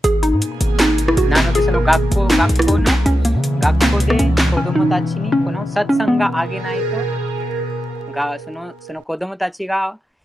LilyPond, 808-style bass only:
\new Staff \with { instrumentName = "808-style bass" } { \clef bass \time 4/4 \key gis \minor \tempo 4 = 159 gis,,8. gis,16 r8 gis,,4. gis,,4~ | gis,,4. gis,,8. gis,16 b,,8 dis,16 gis,,16 b,,8 | cis,8. cis8. cis,4. cis,4 | r1 |
r1 | r1 | }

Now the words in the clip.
なので、その学校、学校の、学校で子供たちにこのサツさんがあげないと、がそのその子供たちが